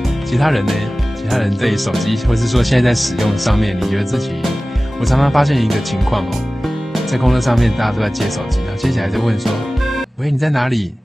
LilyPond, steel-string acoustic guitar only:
\new Staff \with { instrumentName = "Steel-string acoustic guitar" } { \time 4/4 \key c \mixolydian \tempo 4 = 96 <c e g c' e' c''>8. <g c' e' c''>16 <c e g c' e' c''>8 <g c' e' c''>16 <g c' e' c''>8. <g c' e' c''>8 <c e g c' e' c''>16 <g c' e' c''>16 <g c' e' c''>16 <g c' e' c''>16 | <c e g c' e' c''>8. <g c' e' c''>16 <c e g c' e' c''>8 <g c' e' c''>8 <g c' e' c''>8 <g c' e' c''>8 <c e g c' e' c''>16 <g c' e' c''>16 <g c' e' c''>16 <g c' e' c''>16 | <ees g c' g' bes'>8. <c' g' bes'>16 <ees g c' g' bes'>8 <g c' g' bes'>16 <c' g' bes'>8. <g c' g' bes'>8 <ees g c' g' bes'>16 <c' g' bes'>16 <g c' g' bes'>16 <c' g' bes'>16 | <bes, d bes c' f' bes'>8. <bes c' f' bes'>16 <bes, d bes c' f' bes'>8 <bes c' f' bes'>8 <bes c' f' bes'>8 <bes c' f' bes'>8 <bes, d bes c' f' bes'>16 <bes c' f' bes'>16 <bes c' f' bes'>16 <bes c' f' bes'>16 | }